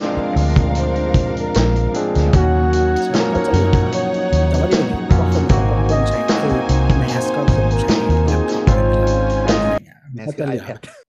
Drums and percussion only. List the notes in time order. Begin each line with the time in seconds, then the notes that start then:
0.36 open hi-hat
0.56 kick, closed hi-hat
0.75 closed hi-hat
0.95 closed hi-hat
1.14 kick, closed hi-hat
1.37 closed hi-hat
1.54 snare, closed hi-hat
1.76 closed hi-hat
1.94 closed hi-hat
2.15 snare, closed hi-hat
2.33 kick, closed hi-hat
2.73 closed hi-hat
2.96 closed hi-hat
3.13 snare, closed hi-hat
3.35 closed hi-hat
3.53 closed hi-hat
3.73 kick, closed hi-hat
3.92 closed hi-hat
4.14 closed hi-hat
4.32 closed hi-hat
4.54 closed hi-hat
4.71 snare, closed hi-hat
5.10 kick, closed hi-hat
5.31 snare, closed hi-hat
5.49 kick, closed hi-hat
5.89 closed hi-hat
6.11 closed hi-hat
6.28 snare, closed hi-hat
6.49 closed hi-hat
6.69 closed hi-hat
6.90 kick, closed hi-hat
7.08 closed hi-hat
7.48 kick, closed hi-hat
7.71 closed hi-hat
7.88 snare, closed hi-hat
8.10 closed hi-hat
8.28 closed hi-hat
8.49 snare, closed hi-hat
8.67 kick, closed hi-hat
9.07 closed hi-hat
9.30 closed hi-hat
9.48 snare, closed hi-hat